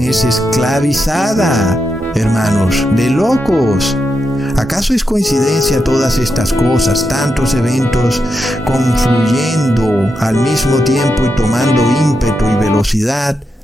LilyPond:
<<
  \new Staff \with { instrumentName = "Trumpet section" } { \time 4/4 \key a \major \tempo 4 = 94 a'4 \tuplet 3/2 { e'8 e'8 cis'8 } e'4 \tuplet 3/2 { e'8 cis'8 e'8 } | cis'4 \tuplet 3/2 { cis'8 e'16 cis'8.~ } cis'4. r8 | <b' e''>4 <b' e''>4 <b' e''>4 <b' e''>4 | <b' e''>4 <b' e''>2. |
<b' d''>4 <b' d''>4 <b' d''>4 <b' d''>4 | }
  \new Staff \with { instrumentName = "French horn section" } { \time 4/4 \key a \major a'4 \tuplet 3/2 { e'8 e'8 cis'8 } e'4 \tuplet 3/2 { e'8 cis'8 e'8 } | cis'4 \tuplet 3/2 { cis'8 e'16 cis'8.~ } cis'4. r8 | gis'4 \tuplet 3/2 { e'8 e'8 cis'8 } e'4 \tuplet 3/2 { e'8 cis'8 d'8 } | b4 \tuplet 3/2 { b8 d'16 b8.~ } b4. r8 |
g'4 \tuplet 3/2 { d'8 d'8 b8 } d'4 \tuplet 3/2 { d'8 b8 d'8 } | }
  \new Staff \with { instrumentName = "Trombone section" } { \clef bass \time 4/4 \key a \major a4 \tuplet 3/2 { e8 e8 cis8 } e4 \tuplet 3/2 { e8 cis8 e8 } | cis4 \tuplet 3/2 { cis8 e16 cis8.~ } cis4. r8 | <b, b>4 <b, b>4 <b, b>4 <b, b>4 | <b, b>4 <b, b>2. |
<b, b>4 <b, b>4 <b, b>4 <b, b>4 | }
  \new Staff \with { instrumentName = "Tuba" } { \clef bass \time 4/4 \key a \major a,4 \tuplet 3/2 { e,8 e,8 cis,8 } e,4 \tuplet 3/2 { e,8 cis,8 e,8 } | cis,4 \tuplet 3/2 { cis,8 e,16 cis,8.~ } cis,4. r8 | gis,,1~ | gis,,1 |
g,,1 | }
>>